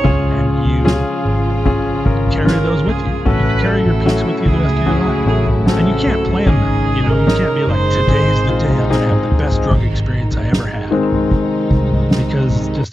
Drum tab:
CC |----------------|----------------|----------------|x---------------|
SD |----o-------o---|----o-------o---|----o-------o---|----o-------o---|
T1 |----------------|----------------|-------------o--|----------------|
T2 |----------------|----------------|--------------o-|----------------|
FT |o-------o--o--oo|o-----o-o--o--oo|o-------o--o---o|o--o---o---o--o-|
BD |o-------o-o-----|o-----o---------|o-------o-------|o-------o-o-----|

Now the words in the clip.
and you carry those with you. You carry your peaks with you the rest of your life. And you can't plan them. You know, you can't be like, today's the day I'm going to have the best drug experience I ever had. Because it just